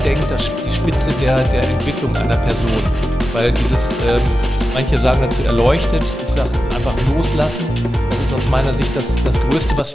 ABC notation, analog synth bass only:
X:1
M:4/4
L:1/16
Q:1/4=171
K:Gm
V:1 name="Analog synth bass" clef=bass
F,,,4- F,,, z2 A,,,3 C,,6 | F,,,4- F,,, z2 A,,,3 F,,,6- | F,,,4- F,,, z2 A,,,3 z4 A,,,2 | G,,,4- G,,, z2 B,,,3 G,,,6- |
G,,,4- G,,, z2 B,,,3 D,,,6 | G,,,4- G,,, z2 B,,,3 G,,,6- | G,,,4- G,,, z2 B,,,3 z4 F,,,2 |]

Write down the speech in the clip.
denkt, das, die Spitze der, der Entwicklung einer Person. Weil dieses, ähm, manche sagen dazu erleuchtet, ich sage einfach loslassen, das ist aus meiner Sicht das, das Größte, was